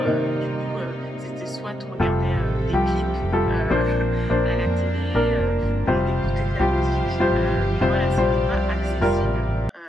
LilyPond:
<<
  \new Staff \with { instrumentName = "Upright piano" } { \time 4/4 \key f \mixolydian \tempo 4 = 124 <ees' bes'>2.~ <ees' bes'>8 r8 | <g f' a'>4 r8 <g f' g'>4 r16 <g f' a'>8. <bes d' c''>8~ | <bes d' c''>8 r16 <bes d' c''>4~ <bes d' c''>16 r8 <bes d' bes'>4 r8 | <g f' c''>4 r8 <g f' g'>4 r16 <g f' c''>4 r16 |
<g f' c''>8 r16 <g f' c''>4~ <g f' c''>16 r8 <g f' bes'>4 r8 | }
  \new Staff \with { instrumentName = "Upright piano" } { \clef bass \time 4/4 \key f \mixolydian <c ees bes>1 | c4. r2 <bes, f>8~ | <bes, f>4 r2. | c4. r2 r8 |
c4. r2 r8 | }
  \new Staff \with { instrumentName = "String section" } { \time 4/4 \key f \mixolydian << { ees'1 | a'2.~ a'8 d'8~ | d'1 | c''1 |
d''1 | } \\ { <c g bes>1 | <f c' g'>2.~ <f c' g'>8 bes8~ | bes1 | <f f' g'>1~ |
<f f' g'>1 | } >> }
  \new Staff \with { instrumentName = "Fingered electric bass" } { \clef bass \time 4/4 \key f \mixolydian r1 | f,,8. a,,8. c,4 f,,8 a,,8 bes,,8~ | bes,,8. bes,,8. f,4 bes,,8 f,,8 g,,8 | f,,8. g,,8. c,4 f,,8 a,,8 g,,8 |
f,,8. bes,,8. c,4 f,,8 a,,8 a,,8 | }
>>